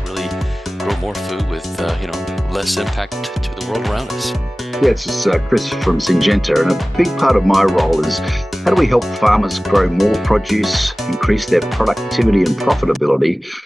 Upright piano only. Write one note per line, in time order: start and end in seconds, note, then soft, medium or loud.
0.00 0.14 F#4 medium
0.00 0.14 A4 medium
0.00 0.14 C#5 medium
0.00 0.14 E5 medium
0.16 0.39 F#4 medium
0.16 0.39 A4 medium
0.16 0.39 C#5 medium
0.16 0.39 E5 loud
0.41 0.58 F#4 medium
0.41 0.58 A4 medium
0.41 0.58 C#5 medium
0.41 0.58 E5 medium
0.80 0.94 F#4 medium
0.80 0.94 A4 medium
0.80 0.94 C#5 medium
0.80 0.94 E5 medium
1.15 1.37 F#4 medium
1.15 1.37 A4 medium
1.15 1.37 C#5 medium
1.15 1.37 E5 medium
1.39 1.75 F#4 medium
1.39 1.75 A4 medium
1.39 1.75 C#5 medium
1.39 1.75 E5 medium
1.78 2.11 F#4 medium
1.78 2.11 A4 medium
1.78 2.11 C#5 medium
1.78 2.11 E5 medium
2.13 2.35 F#4 medium
2.13 2.35 A4 medium
2.13 2.35 C#5 medium
2.13 2.35 E5 loud
2.38 2.55 F#4 medium
2.38 2.55 A4 medium
2.38 2.55 C#5 medium
2.38 2.55 E5 medium
2.77 2.91 F#4 medium
2.77 2.91 A4 medium
2.77 2.91 C#5 medium
2.77 2.91 E5 medium
3.12 3.34 F#4 medium
3.12 3.34 A4 medium
3.12 3.34 B4 medium
3.12 3.34 D5 medium
3.36 3.72 F#4 medium
3.36 3.71 A4 medium
3.36 3.72 B4 medium
3.36 3.72 D5 medium
3.75 4.07 F#4 medium
3.75 4.07 A4 medium
3.75 4.07 B4 medium
3.75 4.07 D5 medium
4.10 4.32 F#4 medium
4.10 4.32 A4 medium
4.10 4.32 B4 medium
4.10 4.32 C#5 loud
4.34 4.52 F#4 medium
4.34 4.52 A4 medium
4.34 4.52 B4 medium
4.34 4.52 D5 medium
4.73 4.88 F#4 medium
4.73 4.88 A4 medium
4.73 4.88 B4 medium
4.73 4.88 D5 medium
5.08 5.30 F#4 medium
5.08 5.30 A4 medium
5.08 5.30 B4 medium
5.08 5.30 D5 medium
5.33 5.68 E4 medium
5.33 5.68 G#4 medium
5.33 5.68 B4 medium
5.33 5.68 C#5 medium
5.72 6.04 E4 medium
5.72 6.04 G#4 medium
5.72 6.04 B4 medium
5.72 6.04 C#5 medium
6.07 6.29 E4 medium
6.07 6.29 G#4 medium
6.07 6.29 B4 medium
6.07 6.29 C#5 loud
6.31 6.48 E4 medium
6.31 6.48 G#4 medium
6.31 6.48 B4 medium
6.31 6.48 C#5 medium
6.56 6.81 E4 medium
6.56 6.81 G#4 medium
6.56 6.81 B4 medium
6.56 6.81 E5 loud
6.94 7.03 E4 medium
6.94 7.03 G#4 medium
6.94 7.03 B4 medium
6.94 7.03 F#5 medium
7.05 7.27 E4 medium
7.05 7.27 G#4 medium
7.05 7.27 B4 medium
7.05 7.27 E5 medium
7.30 7.65 F#4 medium
7.30 7.65 A4 medium
7.30 7.65 C#5 medium
7.30 7.65 E5 medium
7.68 8.01 F#4 medium
7.68 8.01 A4 medium
7.68 8.01 C#5 medium
7.68 8.01 E5 medium
8.03 8.25 F#4 medium
8.03 8.25 A4 medium
8.03 8.25 C#5 medium
8.03 8.25 E5 loud
8.28 8.45 F#4 medium
8.28 8.45 A4 medium
8.28 8.45 C#5 medium
8.28 8.45 E5 medium
8.67 8.81 F#4 medium
8.67 8.81 A4 medium
8.67 8.81 C#5 medium
8.67 8.81 E5 medium
9.02 9.24 F#4 medium
9.02 9.24 A4 medium
9.02 9.24 C#5 medium
9.02 9.24 E5 medium
9.26 9.62 F#4 medium
9.26 9.62 A4 medium
9.26 9.62 C#5 medium
9.26 9.62 E5 medium
9.65 9.98 F#4 medium
9.65 9.98 A4 medium
9.65 9.98 C#5 medium
9.65 9.98 E5 medium
10.00 10.22 F#4 medium
10.00 10.22 A4 medium
10.00 10.22 C#5 medium
10.00 10.22 E5 loud
10.25 10.42 F#4 medium
10.25 10.42 A4 medium
10.25 10.42 C#5 medium
10.25 10.42 E5 medium
10.63 10.78 F#4 medium
10.63 10.78 A4 medium
10.63 10.78 C#5 medium
10.63 10.78 E5 loud
10.98 11.21 F#4 medium
10.98 11.21 A4 medium
10.98 11.21 B4 medium
10.98 11.21 D5 medium
11.23 11.58 F#4 medium
11.23 11.58 A4 medium
11.23 11.58 B4 medium
11.23 11.58 D5 medium
11.62 11.94 F#4 medium
11.62 11.94 A4 medium
11.62 11.94 B4 medium
11.62 11.94 D5 medium
11.97 12.19 F#4 medium
11.97 12.19 A4 medium
11.97 12.19 B4 medium
11.97 12.19 C#5 loud
12.21 12.39 F#4 medium
12.21 12.39 A4 medium
12.21 12.39 B4 medium
12.21 12.39 D5 medium
12.60 12.75 F#4 medium
12.60 12.75 A4 medium
12.60 12.75 B4 medium
12.60 12.75 D5 loud